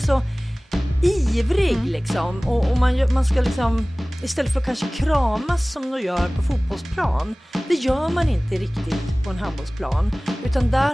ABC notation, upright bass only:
X:1
M:4/4
L:1/8
Q:"Swing 16ths" 1/4=88
K:Am
V:1 name="Upright bass" clef=bass
A,,, z C,,3 A,,,2 C,,- | C,,2 E,,3 z3 | z2 E,,3 z2 E,, | A,,,4- A,,, G,,, z A,,, |]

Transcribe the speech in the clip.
så ivrig Mm. liksom. Och, och man, man ska liksom Istället för att kanske kramas som de gör på fotbollsplan. Det gör man inte riktigt på en handbollsplan. Utan där